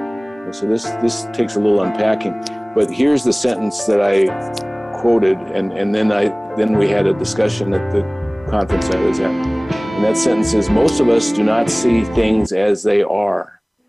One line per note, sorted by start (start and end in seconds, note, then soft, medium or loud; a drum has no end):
0.00 0.31 A#2 soft
0.00 0.31 F3 soft
0.00 0.86 A#3 medium
0.00 0.35 D4 medium
0.00 0.86 D4 medium
0.00 0.86 G4 medium
0.84 4.25 A2 medium
0.84 1.77 A3 medium
0.84 1.78 E4 medium
0.84 1.78 F4 medium
1.83 2.76 A3 medium
1.83 2.76 E4 medium
1.83 2.77 F4 medium
3.56 3.79 F4 soft
3.56 3.79 A4 soft
3.79 4.03 D5 medium
4.05 4.51 A4 soft
4.05 4.51 C5 soft
4.28 6.71 D2 medium
4.28 6.70 A2 medium
4.28 5.68 C4 medium
4.28 5.27 D4 medium
4.28 5.27 F4 medium
6.01 6.24 D4 soft
6.01 6.24 F4 soft
6.25 6.48 F4 soft
6.25 6.48 A4 medium
6.50 6.97 A4 soft
6.50 6.97 C5 soft
6.73 8.67 C2 medium
6.73 8.67 G2 medium
6.73 7.67 C4 medium
6.73 7.67 D4 medium
6.73 7.68 E4 medium
6.73 high tom soft
6.99 high tom soft
7.23 mid tom medium
7.48 mid tom medium
7.72 8.66 C4 medium
7.72 8.66 D4 medium
7.72 8.67 G4 medium
7.72 mid tom medium
7.97 mid tom medium
8.21 floor tom medium
8.46 floor tom medium
8.69 12.47 F2 medium
8.69 12.47 C3 medium
8.69 9.64 F3 medium
8.69 9.20 F3 medium
8.69 12.47 F3 medium
8.69 8.77 G#3 medium
8.69 9.21 A3 medium
8.69 12.47 C4 medium
8.69 9.21 C4 medium
8.69 9.67 C4 loud
8.69 9.65 E4 medium
8.69 12.47 E4 medium
8.69 9.20 E4 medium
8.69 12.47 A4 medium
8.69 9.19 A4 medium
8.69 kick loud
8.69 floor tom medium
8.69 crash medium
8.77 9.68 A3 medium
9.20 9.69 C4 soft
9.20 9.70 E4 soft
9.20 9.69 A4 soft
9.45 floor tom medium
9.69 10.63 F3 medium
9.69 10.19 F3 medium
9.69 10.63 A3 medium
9.69 10.19 A3 medium
9.69 10.19 C4 medium
9.69 10.63 E4 medium
9.69 10.18 E4 medium
9.69 10.72 E4 loud
9.69 10.17 A4 medium
9.69 snare loud
10.18 10.67 C4 soft
10.18 10.68 E4 soft
10.18 10.68 A4 medium
10.44 floor tom medium
10.67 11.61 F3 medium
10.67 11.65 A3 medium
10.67 11.62 A3 medium
10.67 11.66 C4 medium
10.67 11.71 D4 loud
10.67 11.66 E4 medium
10.67 11.62 G4 medium
10.67 11.66 A4 medium
10.67 kick medium
10.67 floor tom medium
11.66 12.15 F3 medium
11.66 12.47 F3 medium
11.66 12.15 A3 medium
11.66 12.16 C4 medium
11.66 12.20 C4 loud
11.66 12.15 E4 medium
11.66 12.47 E4 medium
11.66 12.47 A4 medium
11.66 12.13 A4 medium
11.66 snare medium
11.91 floor tom medium
12.15 12.47 A#3 medium
12.15 12.47 C4 soft
12.15 12.47 E4 soft
12.15 12.47 A4 soft
12.15 kick medium
12.40 floor tom medium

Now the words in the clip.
So this this takes a little unpacking. But here's the sentence that I quoted, and, and then I then we had a discussion at the conference I was at. And that sentence is most of us do not see things as they are.